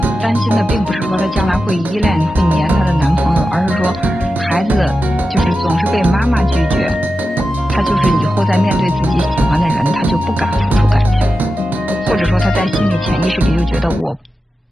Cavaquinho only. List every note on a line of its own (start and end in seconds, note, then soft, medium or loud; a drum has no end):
0.02 0.18 F#4 medium
0.02 0.18 G#4 medium
0.02 0.18 C5 medium
0.02 0.18 D#5 medium
0.19 0.34 G#4 soft
0.19 0.33 C5 soft
0.19 0.34 D#5 medium
0.34 muted cavaquinho stroke soft
0.51 0.84 G#4 medium
0.51 0.84 C5 medium
0.51 0.84 D#5 medium
0.86 1.00 G#4 soft
0.86 1.01 C5 soft
0.86 1.01 D#5 soft
1.01 1.17 F#4 soft
1.01 1.17 G#4 soft
1.01 1.17 C5 medium
1.01 1.16 D#5 medium
1.17 1.34 G#4 medium
1.17 1.34 C5 medium
1.17 1.34 D#5 medium
1.35 1.51 F#4 medium
1.35 1.51 G#4 medium
1.35 1.51 C5 medium
1.35 1.51 D#5 medium
1.52 1.66 G#4 soft
1.52 1.67 C5 soft
1.52 1.67 D#5 soft
2.19 2.35 G#4 soft
2.19 2.35 C5 soft
2.19 2.35 D#5 medium
2.35 2.51 F#4 medium
2.35 2.51 G#4 medium
2.35 2.51 C5 medium
2.35 2.49 D#5 medium
2.51 2.68 G#4 soft
2.51 2.68 C5 soft
2.51 2.67 D#5 soft
2.69 2.85 F4 medium
2.69 2.85 C5 medium
2.69 2.85 C#5 medium
2.69 2.85 F5 medium
2.86 3.01 C5 soft
2.86 3.02 C#5 medium
2.86 3.02 F5 medium
3.02 muted cavaquinho stroke soft
3.16 3.51 C5 medium
3.16 3.51 C#5 medium
3.16 3.50 F5 medium
3.53 3.68 C5 soft
3.53 3.68 C#5 soft
3.53 3.69 F5 soft
3.69 3.85 F4 soft
3.69 3.85 C5 medium
3.69 3.84 C#5 soft
3.69 3.84 F5 medium
3.85 4.02 C5 medium
3.85 4.02 C#5 medium
3.85 4.01 F5 medium
4.03 4.19 F#4 medium
4.03 4.19 A#4 medium
4.03 4.19 C#5 medium
4.03 4.19 F5 medium
4.20 4.34 A#4 soft
4.20 4.35 C#5 soft
4.20 4.35 F5 soft
4.35 muted cavaquinho stroke soft
4.87 5.01 A#4 soft
4.87 5.01 C#5 soft
4.87 5.02 F5 medium
5.01 5.18 F#4 medium
5.01 5.18 A#4 medium
5.01 5.17 C#5 medium
5.01 5.17 F5 medium
5.18 5.36 A#4 soft
5.18 5.35 C#5 soft
5.18 5.35 F5 soft
5.36 5.52 F4 medium
5.36 5.53 B4 medium
5.36 5.53 C#5 medium
5.36 5.52 F5 medium
5.53 5.69 B4 soft
5.53 5.70 C#5 soft
5.53 5.69 F5 medium
5.71 muted cavaquinho stroke soft
5.86 6.20 B4 medium
5.86 6.19 C#5 medium
5.86 6.19 F5 medium
6.21 6.36 B4 soft
6.21 6.36 C#5 soft
6.21 6.37 F5 medium
6.36 6.53 F4 soft
6.36 6.53 B4 soft
6.36 6.52 C#5 medium
6.36 6.51 F5 medium
6.52 6.70 B4 medium
6.52 6.70 C#5 medium
6.52 6.69 F5 medium
6.71 6.87 F#4 medium
6.71 6.87 A#4 medium
6.71 6.87 C#5 medium
6.71 6.87 F5 medium
6.89 7.04 A#4 soft
6.89 7.05 C#5 soft
6.89 7.04 F5 soft
7.05 muted cavaquinho stroke soft
7.57 7.72 A#4 soft
7.57 7.72 C#5 soft
7.57 7.72 F5 medium
7.72 7.88 F#4 medium
7.72 7.88 A#4 medium
7.72 7.88 C#5 medium
7.72 7.87 F5 medium
7.88 8.05 A#4 soft
7.88 8.05 C#5 soft
7.88 8.04 F5 medium
8.08 8.22 F#4 medium
8.08 8.22 G#4 medium
8.08 8.23 C5 medium
8.08 8.23 D#5 medium
8.25 8.40 G#4 soft
8.25 8.39 C5 soft
8.25 8.39 D#5 medium
8.41 muted cavaquinho stroke soft
8.56 8.89 G#4 medium
8.56 8.88 C5 medium
8.56 8.88 D#5 medium
8.91 9.05 G#4 soft
8.91 9.06 C5 soft
8.91 9.05 D#5 medium
9.06 9.21 F#4 medium
9.06 9.21 G#4 medium
9.06 9.22 C5 medium
9.06 9.21 D#5 medium
9.22 9.39 G#4 medium
9.22 9.38 C5 medium
9.22 9.38 D#5 medium
9.39 9.55 A#4 medium
9.39 9.55 C#5 medium
9.39 9.55 F5 medium
9.39 9.55 G#5 medium
9.57 9.71 C#5 soft
9.57 9.71 F5 soft
9.57 9.71 G#5 soft
9.72 muted cavaquinho stroke soft
10.23 10.38 C#5 soft
10.23 10.39 F5 medium
10.23 10.39 G#5 medium
10.38 10.54 A#4 medium
10.38 10.55 C#5 medium
10.38 10.54 F5 medium
10.38 10.53 G#5 medium
10.54 10.72 C#5 soft
10.54 10.71 F5 soft
10.54 10.71 G#5 medium
10.73 10.89 F#4 medium
10.73 10.89 G#4 medium
10.73 10.89 C5 medium
10.73 10.89 D#5 medium
10.90 11.05 G#4 soft
10.90 11.05 C5 soft
10.90 11.06 D#5 medium
11.06 muted cavaquinho stroke soft
11.21 11.55 G#4 medium
11.21 11.54 C5 medium
11.21 11.54 D#5 medium
11.57 11.71 G#4 soft
11.57 11.72 C5 soft
11.57 11.72 D#5 soft
11.72 11.88 F#4 soft
11.72 11.89 G#4 medium
11.72 11.89 C5 medium
11.72 11.88 D#5 medium
11.89 12.06 G#4 medium
11.89 12.06 C5 medium
11.89 12.05 D#5 medium
12.08 12.23 F#4 medium
12.08 12.23 G#4 medium
12.08 12.24 C5 medium
12.08 12.24 D#5 medium
12.25 12.38 G#4 soft
12.25 12.39 C5 soft
12.25 12.39 D#5 soft
12.39 muted cavaquinho stroke soft
12.91 13.06 G#4 soft
12.91 13.06 C5 soft
12.91 13.06 D#5 soft
13.06 13.22 F#4 medium
13.06 13.22 G#4 medium
13.06 13.22 C5 medium
13.06 13.21 D#5 medium
13.22 13.39 G#4 soft
13.22 13.39 C5 soft
13.22 13.39 D#5 soft
13.41 13.56 A#4 medium
13.41 13.57 C#5 medium
13.41 13.56 F5 medium
13.41 13.56 G#5 medium
13.57 13.71 C#5 soft
13.57 13.71 F5 soft
13.57 13.72 G#5 medium
13.71 13.87 A#4 medium
13.71 13.87 C#5 medium
13.71 13.88 F5 medium
13.71 13.88 G#5 medium
13.88 muted cavaquinho stroke soft